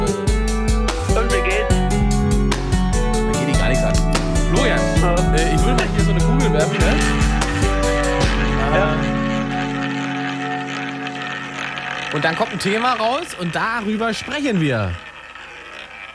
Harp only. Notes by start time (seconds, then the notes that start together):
1.70 C#3
1.90 F#3
2.31 C#4
2.52 C#5
2.72 C#4
2.92 A3
3.13 F#3
3.33 E3
3.54 F#3
3.74 A3
3.94 D4
4.15 E4
4.35 D4
4.56 A3
4.76 F#3
4.97 E3
5.17 F#3
5.37 G#3
5.58 B3
5.78 E4
5.99 B3
6.19 G#3
6.39 F#3
6.60 D3
6.80 G3
7.00 B3
7.21 D4
7.41 D5
7.62 D4
7.82 B3
8.03 G3
8.17 C#3 F#3
8.25 A3
8.29 C#4